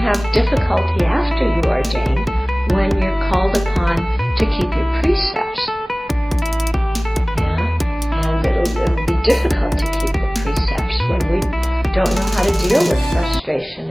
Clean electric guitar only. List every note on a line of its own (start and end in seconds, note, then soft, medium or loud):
0.00 0.23 G4 medium
0.24 0.42 A4 medium
0.47 0.55 B4 medium
0.56 0.74 A4 medium
0.77 0.95 B4 medium
1.00 1.30 D4 medium
1.31 1.61 E4 medium
1.63 1.93 G4 medium
1.95 2.12 A4 medium
2.16 2.25 B4 medium
2.27 2.44 A4 medium
2.49 2.66 B4 medium
2.70 3.00 D4 medium
3.02 3.32 E4 medium
3.33 3.63 G4 medium
3.66 3.83 A4 medium
3.87 3.96 B4 medium
3.98 4.15 A4 medium
4.19 4.36 B4 medium
4.39 4.70 D4 medium
4.72 5.02 E4 medium
5.04 5.34 G4 medium
5.36 5.53 A4 medium
5.58 5.66 B4 medium
5.68 5.85 A4 medium
5.90 6.06 B4 medium
6.09 6.40 D4 medium
6.42 6.72 E4 medium
6.74 7.04 G4 medium
7.05 7.22 A4 medium
7.28 7.36 B4 medium
7.37 7.54 A4 medium
7.58 7.75 B4 medium
7.81 8.11 D4 medium
8.12 8.42 E4 medium
8.44 8.74 G4 medium
8.76 8.93 A4 medium
8.97 9.06 B4 medium
9.08 9.25 A4 medium
9.29 9.46 B4 medium
9.51 9.81 D4 loud
9.82 10.12 E4 medium
10.14 10.44 G4 medium
10.47 10.63 A4 medium
10.68 10.76 B4 medium
10.79 10.96 A4 medium
11.00 11.17 B4 medium
11.20 11.50 D4 medium
11.53 11.83 E4 medium
11.85 12.15 G4 medium
12.17 12.34 A4 medium
12.39 12.47 B4 medium
12.49 12.66 A4 medium
12.71 12.87 B4 medium
12.90 13.21 D4 medium
13.23 13.40 E4 medium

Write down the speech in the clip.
have difficulty after you ordain when you're called upon to keep your precepts yeah and it'll it'll be difficult to keep the precepts when we don't know how to deal with frustration